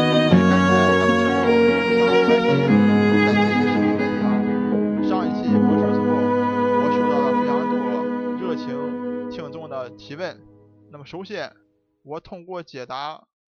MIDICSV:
0, 0, Header, 1, 5, 480
1, 0, Start_track
1, 0, Key_signature, 5, "minor"
1, 0, Tempo, 775194
1, 188, Time_signature, 6, 3, 24, 8
1, 1153, Tempo, 836820
1, 2113, Tempo, 934579
1, 2593, Tempo, 980392
1, 6387, End_track
2, 0, Start_track
2, 0, Title_t, "Violin"
2, 0, Program_c, 0, 40
2, 0, Note_on_c, 0, 75, 119
2, 196, Note_on_c, 0, 73, 127
2, 205, Note_off_c, 0, 75, 0
2, 902, Note_off_c, 0, 73, 0
2, 906, Note_on_c, 0, 70, 127
2, 1617, Note_on_c, 0, 68, 122
2, 1625, Note_off_c, 0, 70, 0
2, 2341, Note_off_c, 0, 68, 0
2, 2344, Note_on_c, 0, 68, 82
2, 2586, Note_off_c, 0, 68, 0
2, 3078, Note_on_c, 0, 71, 92
2, 4889, Note_off_c, 0, 71, 0
2, 6387, End_track
3, 0, Start_track
3, 0, Title_t, "Ambient pad"
3, 0, Program_c, 1, 92
3, 0, Note_on_c, 1, 63, 77
3, 0, Note_on_c, 1, 66, 80
3, 0, Note_on_c, 1, 71, 74
3, 162, Note_off_c, 1, 71, 0
3, 191, Note_off_c, 1, 63, 0
3, 192, Note_on_c, 1, 61, 76
3, 198, Note_on_c, 1, 70, 86
3, 1622, Note_off_c, 1, 61, 0
3, 1623, Note_off_c, 1, 66, 0
3, 1625, Note_off_c, 1, 70, 0
3, 1627, Note_on_c, 1, 71, 78
3, 1628, Note_on_c, 1, 63, 79
3, 1628, Note_on_c, 1, 68, 75
3, 3083, Note_off_c, 1, 68, 0
3, 3084, Note_off_c, 1, 63, 0
3, 3084, Note_off_c, 1, 71, 0
3, 3089, Note_on_c, 1, 68, 77
3, 3090, Note_on_c, 1, 63, 79
3, 3090, Note_on_c, 1, 71, 76
3, 4894, Note_off_c, 1, 68, 0
3, 4895, Note_off_c, 1, 63, 0
3, 4895, Note_off_c, 1, 71, 0
3, 6387, End_track
4, 0, Start_track
4, 0, Title_t, "Upright piano"
4, 0, Program_c, 2, 0
4, 0, Control_c, 2, 64, 127
4, 0, Note_on_c, 2, 39, 86
4, 0, Note_on_c, 2, 51, 69
4, 0, Note_on_c, 2, 59, 79
4, 0, Note_on_c, 2, 66, 76
4, 0, Note_on_c, 2, 71, 75
4, 76, Note_off_c, 2, 59, 0
4, 76, Note_on_c, 2, 59, 79
4, 140, Note_off_c, 2, 66, 0
4, 166, Note_off_c, 2, 39, 0
4, 190, Note_off_c, 2, 59, 0
4, 192, Note_on_c, 2, 42, 94
4, 198, Control_c, 2, 64, 0
4, 200, Note_off_c, 2, 51, 0
4, 202, Note_off_c, 2, 71, 0
4, 312, Note_on_c, 2, 58, 61
4, 319, Control_c, 2, 64, 127
4, 430, Note_on_c, 2, 66, 77
4, 498, Note_off_c, 2, 58, 0
4, 548, Note_on_c, 2, 70, 81
4, 618, Note_off_c, 2, 66, 0
4, 671, Note_on_c, 2, 58, 72
4, 739, Note_off_c, 2, 70, 0
4, 795, Note_on_c, 2, 66, 72
4, 862, Note_off_c, 2, 58, 0
4, 918, Note_on_c, 2, 70, 79
4, 986, Note_off_c, 2, 66, 0
4, 1040, Note_on_c, 2, 58, 61
4, 1109, Note_off_c, 2, 70, 0
4, 1163, Note_on_c, 2, 70, 58
4, 1227, Note_off_c, 2, 58, 0
4, 1278, Note_on_c, 2, 66, 69
4, 1343, Note_off_c, 2, 70, 0
4, 1391, Note_on_c, 2, 58, 73
4, 1460, Note_off_c, 2, 66, 0
4, 1508, Note_on_c, 2, 49, 66
4, 1576, Note_off_c, 2, 58, 0
4, 1599, Note_off_c, 2, 42, 0
4, 1623, Note_off_c, 2, 49, 0
4, 1630, Control_c, 2, 64, 0
4, 1631, Note_on_c, 2, 44, 83
4, 1718, Control_c, 2, 64, 127
4, 1748, Note_on_c, 2, 59, 59
4, 1872, Note_on_c, 2, 63, 66
4, 1940, Note_off_c, 2, 59, 0
4, 1991, Note_on_c, 2, 68, 69
4, 2067, Note_off_c, 2, 63, 0
4, 2117, Note_on_c, 2, 59, 51
4, 2184, Note_off_c, 2, 68, 0
4, 2231, Note_on_c, 2, 63, 59
4, 2302, Note_off_c, 2, 59, 0
4, 2346, Note_on_c, 2, 68, 53
4, 2420, Note_off_c, 2, 63, 0
4, 2470, Note_on_c, 2, 59, 47
4, 2542, Note_off_c, 2, 68, 0
4, 2595, Note_on_c, 2, 68, 46
4, 2666, Note_off_c, 2, 59, 0
4, 2715, Note_on_c, 2, 71, 51
4, 2789, Note_off_c, 2, 68, 0
4, 2838, Note_on_c, 2, 63, 48
4, 2914, Note_off_c, 2, 71, 0
4, 2965, Note_on_c, 2, 59, 49
4, 3036, Note_off_c, 2, 63, 0
4, 3069, Note_off_c, 2, 44, 0
4, 3085, Note_off_c, 2, 59, 0
4, 3086, Note_on_c, 2, 44, 63
4, 3095, Control_c, 2, 64, 0
4, 3119, Note_on_c, 2, 56, 62
4, 3154, Note_on_c, 2, 59, 68
4, 3189, Note_on_c, 2, 63, 65
4, 3190, Control_c, 2, 64, 127
4, 3221, Note_on_c, 2, 68, 65
4, 3256, Note_on_c, 2, 75, 66
4, 5235, Note_off_c, 2, 44, 0
4, 5252, Note_off_c, 2, 56, 0
4, 5269, Note_off_c, 2, 59, 0
4, 5287, Note_off_c, 2, 63, 0
4, 5303, Note_off_c, 2, 68, 0
4, 5321, Note_off_c, 2, 75, 0
4, 5966, Control_c, 2, 64, 0
4, 6387, End_track
5, 0, Start_track
5, 0, Title_t, "Viola"
5, 0, Program_c, 3, 41
5, 0, Note_on_c, 3, 59, 83
5, 77, Note_on_c, 3, 63, 78
5, 86, Note_off_c, 3, 59, 0
5, 191, Note_off_c, 3, 63, 0
5, 195, Note_on_c, 3, 58, 91
5, 308, Note_on_c, 3, 61, 88
5, 317, Note_off_c, 3, 58, 0
5, 421, Note_on_c, 3, 58, 78
5, 430, Note_off_c, 3, 61, 0
5, 545, Note_on_c, 3, 61, 68
5, 554, Note_off_c, 3, 58, 0
5, 657, Note_off_c, 3, 61, 0
5, 661, Note_on_c, 3, 58, 76
5, 784, Note_on_c, 3, 61, 69
5, 794, Note_off_c, 3, 58, 0
5, 907, Note_on_c, 3, 58, 72
5, 916, Note_off_c, 3, 61, 0
5, 1032, Note_on_c, 3, 61, 71
5, 1041, Note_off_c, 3, 58, 0
5, 1146, Note_off_c, 3, 61, 0
5, 1150, Note_on_c, 3, 58, 81
5, 1269, Note_on_c, 3, 61, 70
5, 1278, Note_off_c, 3, 58, 0
5, 1385, Note_on_c, 3, 58, 75
5, 1394, Note_off_c, 3, 61, 0
5, 1507, Note_on_c, 3, 61, 67
5, 1515, Note_off_c, 3, 58, 0
5, 1623, Note_off_c, 3, 61, 0
5, 1626, Note_on_c, 3, 59, 78
5, 1740, Note_on_c, 3, 56, 69
5, 1749, Note_off_c, 3, 59, 0
5, 1862, Note_on_c, 3, 59, 62
5, 1870, Note_off_c, 3, 56, 0
5, 1985, Note_on_c, 3, 56, 59
5, 1993, Note_off_c, 3, 59, 0
5, 2104, Note_off_c, 3, 56, 0
5, 2108, Note_on_c, 3, 59, 70
5, 2222, Note_on_c, 3, 56, 63
5, 2230, Note_off_c, 3, 59, 0
5, 2340, Note_on_c, 3, 59, 62
5, 2348, Note_off_c, 3, 56, 0
5, 2462, Note_on_c, 3, 56, 56
5, 2469, Note_off_c, 3, 59, 0
5, 2582, Note_off_c, 3, 56, 0
5, 2585, Note_on_c, 3, 59, 63
5, 2714, Note_on_c, 3, 56, 50
5, 2721, Note_off_c, 3, 59, 0
5, 2838, Note_on_c, 3, 59, 53
5, 2845, Note_off_c, 3, 56, 0
5, 2961, Note_on_c, 3, 56, 50
5, 2968, Note_off_c, 3, 59, 0
5, 3083, Note_off_c, 3, 56, 0
5, 3086, Note_on_c, 3, 59, 73
5, 4893, Note_off_c, 3, 59, 0
5, 6387, End_track
0, 0, End_of_file